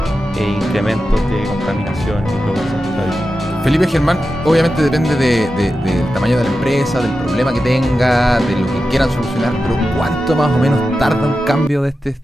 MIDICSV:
0, 0, Header, 1, 6, 480
1, 0, Start_track
1, 0, Tempo, 556586
1, 48, Time_signature, 7, 3, 24, 8
1, 10066, End_track
2, 0, Start_track
2, 0, Title_t, "Tonewheel organ"
2, 0, Program_c, 0, 16
2, 65, Note_on_c, 0, 83, 66
2, 74, Note_on_c, 0, 55, 65
2, 75, Note_on_c, 0, 74, 64
2, 1718, Note_off_c, 0, 83, 0
2, 1723, Note_off_c, 0, 74, 0
2, 1743, Note_on_c, 0, 81, 69
2, 1750, Note_on_c, 0, 73, 57
2, 3386, Note_off_c, 0, 55, 0
2, 3398, Note_off_c, 0, 81, 0
2, 3402, Note_off_c, 0, 73, 0
2, 3408, Note_on_c, 0, 79, 66
2, 3415, Note_on_c, 0, 76, 61
2, 3415, Note_on_c, 0, 78, 68
2, 5071, Note_off_c, 0, 79, 0
2, 5075, Note_off_c, 0, 76, 0
2, 5075, Note_off_c, 0, 78, 0
2, 5085, Note_on_c, 0, 63, 58
2, 5085, Note_on_c, 0, 83, 72
2, 5087, Note_on_c, 0, 73, 63
2, 6750, Note_off_c, 0, 63, 0
2, 6751, Note_off_c, 0, 73, 0
2, 6774, Note_on_c, 0, 67, 64
2, 6776, Note_on_c, 0, 74, 65
2, 8413, Note_off_c, 0, 83, 0
2, 8429, Note_on_c, 0, 73, 59
2, 8430, Note_on_c, 0, 69, 71
2, 8434, Note_off_c, 0, 67, 0
2, 8435, Note_off_c, 0, 74, 0
2, 8435, Note_on_c, 0, 83, 78
2, 10066, Note_off_c, 0, 69, 0
2, 10066, Note_off_c, 0, 73, 0
2, 10066, Note_off_c, 0, 83, 0
2, 10066, End_track
3, 0, Start_track
3, 0, Title_t, "Transistor combo organ"
3, 0, Program_c, 1, 18
3, 23, Note_on_c, 1, 62, 84
3, 731, Note_on_c, 1, 61, 79
3, 777, Note_off_c, 1, 62, 0
3, 975, Note_on_c, 1, 59, 84
3, 996, Note_off_c, 1, 61, 0
3, 1496, Note_off_c, 1, 59, 0
3, 1700, Note_on_c, 1, 57, 84
3, 1814, Note_off_c, 1, 57, 0
3, 1943, Note_on_c, 1, 59, 82
3, 2190, Note_on_c, 1, 66, 79
3, 2202, Note_off_c, 1, 59, 0
3, 2664, Note_on_c, 1, 64, 90
3, 2693, Note_off_c, 1, 66, 0
3, 3361, Note_off_c, 1, 64, 0
3, 3379, Note_on_c, 1, 62, 88
3, 4116, Note_on_c, 1, 61, 77
3, 4135, Note_off_c, 1, 62, 0
3, 4227, Note_off_c, 1, 61, 0
3, 4345, Note_on_c, 1, 59, 73
3, 4862, Note_off_c, 1, 59, 0
3, 5064, Note_on_c, 1, 57, 79
3, 5310, Note_on_c, 1, 59, 82
3, 5323, Note_off_c, 1, 57, 0
3, 6005, Note_off_c, 1, 59, 0
3, 6012, Note_on_c, 1, 66, 91
3, 6252, Note_off_c, 1, 66, 0
3, 6261, Note_on_c, 1, 63, 74
3, 6497, Note_off_c, 1, 63, 0
3, 6502, Note_on_c, 1, 61, 76
3, 6763, Note_off_c, 1, 61, 0
3, 6766, Note_on_c, 1, 59, 76
3, 7522, Note_on_c, 1, 62, 72
3, 7932, Note_off_c, 1, 59, 0
3, 8226, Note_on_c, 1, 67, 75
3, 8245, Note_off_c, 1, 62, 0
3, 8463, Note_on_c, 1, 66, 89
3, 8464, Note_off_c, 1, 67, 0
3, 9379, Note_off_c, 1, 66, 0
3, 9424, Note_on_c, 1, 64, 84
3, 9899, Note_on_c, 1, 62, 80
3, 9907, Note_off_c, 1, 64, 0
3, 10066, Note_off_c, 1, 62, 0
3, 10066, End_track
4, 0, Start_track
4, 0, Title_t, "Clean electric guitar"
4, 0, Program_c, 2, 27
4, 42, Note_on_c, 2, 43, 69
4, 283, Note_on_c, 2, 50, 61
4, 532, Note_on_c, 2, 59, 65
4, 761, Note_on_c, 2, 55, 62
4, 997, Note_off_c, 2, 50, 0
4, 1007, Note_on_c, 2, 50, 68
4, 1244, Note_off_c, 2, 43, 0
4, 1247, Note_off_c, 2, 55, 0
4, 1251, Note_on_c, 2, 55, 65
4, 1490, Note_on_c, 2, 62, 70
4, 1727, Note_off_c, 2, 50, 0
4, 1728, Note_off_c, 2, 62, 0
4, 1729, Note_off_c, 2, 59, 0
4, 1731, Note_on_c, 2, 45, 65
4, 1757, Note_off_c, 2, 55, 0
4, 1975, Note_on_c, 2, 52, 62
4, 2214, Note_on_c, 2, 61, 59
4, 2439, Note_on_c, 2, 55, 60
4, 2666, Note_off_c, 2, 52, 0
4, 2676, Note_on_c, 2, 52, 62
4, 2905, Note_off_c, 2, 55, 0
4, 2915, Note_on_c, 2, 55, 61
4, 2928, Note_off_c, 2, 45, 0
4, 3144, Note_on_c, 2, 64, 66
4, 3382, Note_off_c, 2, 52, 0
4, 3392, Note_on_c, 2, 52, 71
4, 3395, Note_off_c, 2, 64, 0
4, 3401, Note_off_c, 2, 55, 0
4, 3411, Note_off_c, 2, 61, 0
4, 3628, Note_off_c, 2, 52, 0
4, 3638, Note_on_c, 2, 52, 65
4, 3879, Note_on_c, 2, 59, 63
4, 4126, Note_on_c, 2, 55, 58
4, 4366, Note_off_c, 2, 52, 0
4, 4376, Note_on_c, 2, 52, 70
4, 4606, Note_off_c, 2, 55, 0
4, 4617, Note_on_c, 2, 55, 67
4, 4856, Note_on_c, 2, 66, 68
4, 5087, Note_on_c, 2, 47, 72
4, 5092, Note_off_c, 2, 52, 0
4, 5092, Note_off_c, 2, 55, 0
4, 5092, Note_off_c, 2, 66, 0
4, 5341, Note_on_c, 2, 51, 64
4, 5576, Note_off_c, 2, 59, 0
4, 5580, Note_on_c, 2, 61, 70
4, 5803, Note_on_c, 2, 54, 70
4, 6028, Note_off_c, 2, 51, 0
4, 6039, Note_on_c, 2, 51, 66
4, 6279, Note_off_c, 2, 54, 0
4, 6288, Note_off_c, 2, 47, 0
4, 6289, Note_on_c, 2, 54, 66
4, 6525, Note_on_c, 2, 63, 62
4, 6753, Note_on_c, 2, 43, 70
4, 6764, Note_off_c, 2, 51, 0
4, 6767, Note_off_c, 2, 63, 0
4, 6769, Note_off_c, 2, 54, 0
4, 6774, Note_off_c, 2, 61, 0
4, 6991, Note_on_c, 2, 50, 60
4, 7235, Note_on_c, 2, 59, 68
4, 7487, Note_on_c, 2, 55, 61
4, 7715, Note_off_c, 2, 50, 0
4, 7725, Note_on_c, 2, 50, 66
4, 7960, Note_off_c, 2, 43, 0
4, 7960, Note_off_c, 2, 55, 0
4, 7970, Note_on_c, 2, 55, 66
4, 8221, Note_on_c, 2, 62, 62
4, 8441, Note_off_c, 2, 59, 0
4, 8443, Note_off_c, 2, 50, 0
4, 8446, Note_on_c, 2, 57, 90
4, 8449, Note_off_c, 2, 55, 0
4, 8454, Note_off_c, 2, 62, 0
4, 8455, Note_on_c, 2, 59, 90
4, 8458, Note_on_c, 2, 64, 80
4, 8465, Note_on_c, 2, 69, 100
4, 8477, Note_on_c, 2, 73, 111
4, 9383, Note_off_c, 2, 57, 0
4, 9394, Note_on_c, 2, 57, 75
4, 9396, Note_off_c, 2, 64, 0
4, 9400, Note_off_c, 2, 69, 0
4, 9404, Note_off_c, 2, 59, 0
4, 9406, Note_off_c, 2, 73, 0
4, 9407, Note_on_c, 2, 59, 77
4, 9419, Note_on_c, 2, 64, 88
4, 9422, Note_on_c, 2, 69, 74
4, 9434, Note_on_c, 2, 73, 83
4, 10066, Note_off_c, 2, 57, 0
4, 10066, Note_off_c, 2, 59, 0
4, 10066, Note_off_c, 2, 64, 0
4, 10066, Note_off_c, 2, 69, 0
4, 10066, Note_off_c, 2, 73, 0
4, 10066, End_track
5, 0, Start_track
5, 0, Title_t, "Fingered electric bass"
5, 0, Program_c, 3, 33
5, 51, Note_on_c, 3, 31, 101
5, 469, Note_off_c, 3, 31, 0
5, 528, Note_on_c, 3, 35, 92
5, 842, Note_off_c, 3, 35, 0
5, 894, Note_on_c, 3, 31, 77
5, 996, Note_off_c, 3, 31, 0
5, 1011, Note_on_c, 3, 31, 95
5, 1219, Note_off_c, 3, 31, 0
5, 1488, Note_on_c, 3, 37, 84
5, 1697, Note_off_c, 3, 37, 0
5, 1727, Note_on_c, 3, 33, 84
5, 2147, Note_off_c, 3, 33, 0
5, 2209, Note_on_c, 3, 33, 91
5, 2418, Note_off_c, 3, 33, 0
5, 2574, Note_on_c, 3, 31, 77
5, 2675, Note_off_c, 3, 31, 0
5, 2697, Note_on_c, 3, 33, 83
5, 3112, Note_off_c, 3, 33, 0
5, 3165, Note_on_c, 3, 30, 73
5, 3270, Note_off_c, 3, 30, 0
5, 3403, Note_on_c, 3, 28, 96
5, 3824, Note_off_c, 3, 28, 0
5, 3883, Note_on_c, 3, 31, 102
5, 4200, Note_off_c, 3, 31, 0
5, 4241, Note_on_c, 3, 28, 82
5, 4349, Note_off_c, 3, 28, 0
5, 4365, Note_on_c, 3, 28, 100
5, 4576, Note_off_c, 3, 28, 0
5, 4837, Note_on_c, 3, 33, 68
5, 5051, Note_off_c, 3, 33, 0
5, 5075, Note_on_c, 3, 35, 98
5, 5500, Note_off_c, 3, 35, 0
5, 5546, Note_on_c, 3, 35, 87
5, 5765, Note_off_c, 3, 35, 0
5, 5913, Note_on_c, 3, 33, 76
5, 6025, Note_off_c, 3, 33, 0
5, 6036, Note_on_c, 3, 35, 83
5, 6461, Note_off_c, 3, 35, 0
5, 6523, Note_on_c, 3, 35, 73
5, 6630, Note_off_c, 3, 35, 0
5, 6757, Note_on_c, 3, 31, 107
5, 7181, Note_off_c, 3, 31, 0
5, 7233, Note_on_c, 3, 35, 97
5, 7554, Note_off_c, 3, 35, 0
5, 7593, Note_on_c, 3, 31, 69
5, 7705, Note_off_c, 3, 31, 0
5, 7722, Note_on_c, 3, 31, 86
5, 7935, Note_off_c, 3, 31, 0
5, 8211, Note_on_c, 3, 31, 83
5, 8419, Note_off_c, 3, 31, 0
5, 8455, Note_on_c, 3, 33, 87
5, 8661, Note_off_c, 3, 33, 0
5, 9049, Note_on_c, 3, 40, 73
5, 9169, Note_off_c, 3, 40, 0
5, 9169, Note_on_c, 3, 45, 80
5, 9377, Note_off_c, 3, 45, 0
5, 9522, Note_on_c, 3, 45, 82
5, 9733, Note_off_c, 3, 45, 0
5, 10066, End_track
6, 0, Start_track
6, 0, Title_t, "Drums"
6, 47, Note_on_c, 9, 42, 80
6, 50, Note_on_c, 9, 36, 98
6, 133, Note_off_c, 9, 42, 0
6, 136, Note_off_c, 9, 36, 0
6, 292, Note_on_c, 9, 42, 62
6, 378, Note_off_c, 9, 42, 0
6, 525, Note_on_c, 9, 42, 81
6, 528, Note_on_c, 9, 38, 101
6, 612, Note_off_c, 9, 42, 0
6, 614, Note_off_c, 9, 38, 0
6, 774, Note_on_c, 9, 42, 61
6, 860, Note_off_c, 9, 42, 0
6, 1005, Note_on_c, 9, 42, 89
6, 1008, Note_on_c, 9, 36, 112
6, 1091, Note_off_c, 9, 42, 0
6, 1094, Note_off_c, 9, 36, 0
6, 1250, Note_on_c, 9, 42, 62
6, 1337, Note_off_c, 9, 42, 0
6, 1372, Note_on_c, 9, 38, 53
6, 1458, Note_off_c, 9, 38, 0
6, 1495, Note_on_c, 9, 47, 56
6, 1582, Note_off_c, 9, 47, 0
6, 1611, Note_on_c, 9, 43, 98
6, 1698, Note_off_c, 9, 43, 0
6, 1726, Note_on_c, 9, 42, 71
6, 1728, Note_on_c, 9, 36, 96
6, 1812, Note_off_c, 9, 42, 0
6, 1814, Note_off_c, 9, 36, 0
6, 1969, Note_on_c, 9, 42, 56
6, 2055, Note_off_c, 9, 42, 0
6, 2207, Note_on_c, 9, 42, 82
6, 2210, Note_on_c, 9, 38, 97
6, 2294, Note_off_c, 9, 42, 0
6, 2296, Note_off_c, 9, 38, 0
6, 2445, Note_on_c, 9, 42, 45
6, 2532, Note_off_c, 9, 42, 0
6, 2689, Note_on_c, 9, 42, 80
6, 2775, Note_off_c, 9, 42, 0
6, 2930, Note_on_c, 9, 42, 62
6, 3016, Note_off_c, 9, 42, 0
6, 3167, Note_on_c, 9, 36, 61
6, 3167, Note_on_c, 9, 42, 51
6, 3253, Note_off_c, 9, 36, 0
6, 3253, Note_off_c, 9, 42, 0
6, 3401, Note_on_c, 9, 42, 76
6, 3405, Note_on_c, 9, 36, 94
6, 3487, Note_off_c, 9, 42, 0
6, 3491, Note_off_c, 9, 36, 0
6, 3644, Note_on_c, 9, 42, 57
6, 3731, Note_off_c, 9, 42, 0
6, 3875, Note_on_c, 9, 42, 90
6, 3878, Note_on_c, 9, 38, 110
6, 3961, Note_off_c, 9, 42, 0
6, 3964, Note_off_c, 9, 38, 0
6, 4113, Note_on_c, 9, 42, 57
6, 4199, Note_off_c, 9, 42, 0
6, 4354, Note_on_c, 9, 42, 81
6, 4440, Note_off_c, 9, 42, 0
6, 4595, Note_on_c, 9, 42, 63
6, 4681, Note_off_c, 9, 42, 0
6, 4829, Note_on_c, 9, 42, 53
6, 4837, Note_on_c, 9, 36, 58
6, 4915, Note_off_c, 9, 42, 0
6, 4923, Note_off_c, 9, 36, 0
6, 5068, Note_on_c, 9, 42, 75
6, 5076, Note_on_c, 9, 36, 94
6, 5154, Note_off_c, 9, 42, 0
6, 5163, Note_off_c, 9, 36, 0
6, 5317, Note_on_c, 9, 42, 61
6, 5403, Note_off_c, 9, 42, 0
6, 5551, Note_on_c, 9, 42, 79
6, 5554, Note_on_c, 9, 38, 100
6, 5637, Note_off_c, 9, 42, 0
6, 5640, Note_off_c, 9, 38, 0
6, 5792, Note_on_c, 9, 42, 47
6, 5878, Note_off_c, 9, 42, 0
6, 6036, Note_on_c, 9, 42, 85
6, 6122, Note_off_c, 9, 42, 0
6, 6278, Note_on_c, 9, 42, 60
6, 6364, Note_off_c, 9, 42, 0
6, 6513, Note_on_c, 9, 42, 54
6, 6517, Note_on_c, 9, 36, 62
6, 6599, Note_off_c, 9, 42, 0
6, 6603, Note_off_c, 9, 36, 0
6, 6748, Note_on_c, 9, 42, 78
6, 6756, Note_on_c, 9, 36, 90
6, 6834, Note_off_c, 9, 42, 0
6, 6843, Note_off_c, 9, 36, 0
6, 6994, Note_on_c, 9, 42, 57
6, 7081, Note_off_c, 9, 42, 0
6, 7239, Note_on_c, 9, 42, 75
6, 7241, Note_on_c, 9, 38, 110
6, 7325, Note_off_c, 9, 42, 0
6, 7328, Note_off_c, 9, 38, 0
6, 7479, Note_on_c, 9, 42, 53
6, 7566, Note_off_c, 9, 42, 0
6, 7722, Note_on_c, 9, 36, 108
6, 7724, Note_on_c, 9, 42, 74
6, 7809, Note_off_c, 9, 36, 0
6, 7810, Note_off_c, 9, 42, 0
6, 7957, Note_on_c, 9, 42, 57
6, 8043, Note_off_c, 9, 42, 0
6, 8086, Note_on_c, 9, 38, 54
6, 8173, Note_off_c, 9, 38, 0
6, 8207, Note_on_c, 9, 47, 57
6, 8293, Note_off_c, 9, 47, 0
6, 8323, Note_on_c, 9, 43, 85
6, 8409, Note_off_c, 9, 43, 0
6, 10066, End_track
0, 0, End_of_file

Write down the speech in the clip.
eh, incrementos de contaminaciones y todo que se está viendo. Felipe Germán, obviamente depende de- de- del tamaño de la empresa, del problema que tenga, de lo que quieran solucionar, pero ¿cuánto más o menos tarda un cambio de este,